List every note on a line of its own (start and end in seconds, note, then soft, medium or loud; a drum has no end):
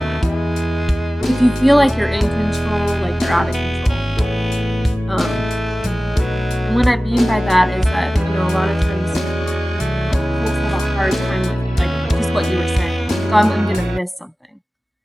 0.00 0.20 D#2 medium
0.00 0.19 B2 medium
0.00 0.19 D#3 medium
0.00 0.23 A3 medium
0.00 0.19 B3 soft
0.00 0.20 B3 medium
0.00 0.20 C#4 medium
0.00 0.24 F#4 medium
0.00 0.24 D#5 medium
0.00 0.24 A5 medium
0.20 1.18 E2 medium
0.20 1.17 E3 soft
0.20 1.18 G#3 medium
0.20 1.00 B3 medium
0.20 1.00 E4 medium
0.20 0.29 G4 soft
0.20 1.02 D#5 medium
0.20 kick medium
0.20 closed hi-hat medium
0.29 1.04 G#4 medium
0.56 closed hi-hat soft
0.89 kick medium
0.89 closed hi-hat soft
1.20 1.84 G#1 medium
1.20 2.17 G#2 medium
1.20 1.90 G#3 medium
1.20 2.00 F#4 soft
1.20 2.00 G#4 soft
1.20 1.23 A4 medium
1.20 1.29 A4 soft
1.20 snare medium
1.20 closed hi-hat medium
1.30 2.04 C5 medium
1.56 closed hi-hat soft
1.88 2.18 D#1 medium
1.88 2.23 A3 medium
1.88 closed hi-hat soft
2.20 3.82 E1 medium
2.20 3.16 E3 medium
2.20 3.20 G#3 medium
2.20 2.98 B3 medium
2.20 2.99 E4 medium
2.20 3.00 G#4 medium
2.20 3.00 D5 medium
2.20 kick medium
2.20 closed hi-hat medium
2.54 closed hi-hat soft
2.88 closed hi-hat soft
3.18 3.51 G#3 medium
3.18 3.97 B3 medium
3.18 3.98 E4 soft
3.18 3.27 F#4 soft
3.18 3.99 E5 medium
3.18 snare medium
3.18 closed hi-hat medium
3.27 4.02 G#4 soft
3.53 3.84 B3 medium
3.53 closed hi-hat soft
3.86 4.17 G#1 medium
3.86 4.22 C#4 medium
3.86 kick medium
3.86 closed hi-hat soft
4.17 5.80 A1 medium
4.17 5.14 A2 medium
4.17 4.96 A3 medium
4.17 4.92 B3 loud
4.17 4.97 E4 medium
4.17 4.98 G#4 medium
4.17 4.98 C#5 medium
4.17 kick medium
4.17 closed hi-hat medium
4.52 closed hi-hat soft
4.85 kick medium
4.85 closed hi-hat soft
5.16 5.95 A3 medium
5.16 5.88 A3 medium
5.16 5.96 E4 medium
5.16 5.97 G#4 medium
5.16 5.97 D#5 medium
5.16 snare loud
5.16 closed hi-hat medium
5.51 closed hi-hat soft
5.84 6.15 A#1 medium
5.84 6.21 G#3 medium
5.84 closed hi-hat soft
6.16 7.83 B1 medium
6.16 7.13 B2 medium
6.16 6.93 F#3 medium
6.16 6.95 A3 medium
6.16 6.95 D#4 medium
6.16 6.96 F#4 medium
6.16 6.96 B4 medium
6.16 kick medium
6.16 closed hi-hat medium
6.51 closed hi-hat medium
6.83 kick medium
6.83 closed hi-hat soft
7.10 7.21 F3 medium
7.15 7.94 A3 medium
7.15 7.22 C#4 soft
7.15 7.95 F#4 soft
7.15 7.95 A4 medium
7.15 snare loud
7.15 closed hi-hat medium
7.19 7.84 F#3 medium
7.19 7.97 D#4 soft
7.50 closed hi-hat soft
7.83 8.13 D#2 medium
7.83 8.14 A3 medium
7.83 kick medium
7.83 closed hi-hat soft
8.14 9.11 E2 medium
8.14 9.10 E3 medium
8.14 9.15 E3 medium
8.14 8.93 G#3 medium
8.14 9.11 G#3 medium
8.14 9.15 B3 soft
8.14 8.93 C#4 medium
8.14 9.15 C#4 soft
8.14 8.94 E4 medium
8.14 9.14 G#4 medium
8.14 8.95 B4 medium
8.14 kick medium
8.14 closed hi-hat medium
8.49 closed hi-hat soft
8.82 kick medium
8.82 closed hi-hat soft
9.12 9.77 E2 medium
9.12 10.09 E3 soft
9.12 10.14 F#3 medium
9.12 9.91 G#3 medium
9.12 9.82 G#3 medium
9.12 9.92 D4 soft
9.12 10.14 D4 soft
9.12 9.93 F#4 soft
9.12 10.14 G#4 medium
9.12 10.14 C#5 soft
9.12 9.93 C#5 medium
9.12 closed hi-hat medium
9.16 snare loud
9.47 closed hi-hat soft
9.80 10.11 C2 medium
9.80 10.16 A3 medium
9.80 closed hi-hat soft
10.11 11.08 C#2 medium
10.11 11.08 C#3 medium
10.11 11.13 E3 medium
10.11 11.15 G#3 medium
10.11 10.90 B3 medium
10.11 11.11 B3 soft
10.11 11.11 C#4 soft
10.11 10.19 D#4 soft
10.11 10.91 G#4 medium
10.11 10.92 C#5 medium
10.11 kick medium
10.11 closed hi-hat medium
10.15 10.94 E4 medium
10.15 11.13 G#4 medium
10.46 closed hi-hat medium
10.80 closed hi-hat soft
11.10 11.74 B1 medium
11.10 12.07 B2 medium
11.10 11.52 A3 medium
11.10 11.89 B3 medium
11.10 12.11 B3 soft
11.10 12.11 C#4 soft
11.10 11.89 E4 medium
11.10 12.11 E4 medium
11.10 12.11 A4 medium
11.10 11.90 A4 medium
11.10 snare loud
11.10 closed hi-hat medium
11.14 11.19 B4 soft
11.20 11.94 C#5 medium
11.44 closed hi-hat soft
11.77 12.09 D#2 medium
11.77 12.07 C#4 medium
11.77 kick medium
11.77 closed hi-hat soft
12.05 12.13 A#3 medium
12.09 13.06 E2 medium
12.09 13.06 E3 medium
12.09 13.08 E3 medium
12.09 12.88 B3 medium
12.09 13.12 B3 loud
12.09 13.10 B3 medium
12.09 13.08 C#4 soft
12.09 12.89 E4 medium
12.09 12.18 F#4 medium
12.09 12.90 G#4 medium
12.09 12.90 C#5 medium
12.09 kick loud
12.09 closed hi-hat medium
12.18 13.14 G#4 medium
12.43 closed hi-hat soft
12.77 kick medium
12.77 closed hi-hat soft
13.08 13.72 F#2 medium
13.08 13.99 E3 medium
13.08 13.43 G#3 medium
13.08 13.87 A#3 medium
13.08 13.99 A#3 soft
13.08 13.99 C#4 soft
13.08 13.88 E4 medium
13.08 13.16 F4 soft
13.08 13.88 F#4 medium
13.08 13.89 C#5 medium
13.08 snare loud
13.08 closed hi-hat medium
13.16 13.99 F#4 medium
13.43 13.72 G#3 medium
13.43 closed hi-hat soft
13.71 13.79 F3 medium
13.71 closed hi-hat soft
13.76 13.99 A#1 medium
13.76 13.99 F#3 medium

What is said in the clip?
if you feel like you're in control, like you're out of control, um, mm. and what I mean by that is that you know a lot of times I think folks have a hard time with like just what you were saying. Like, oh, I'm, I'm going to miss something.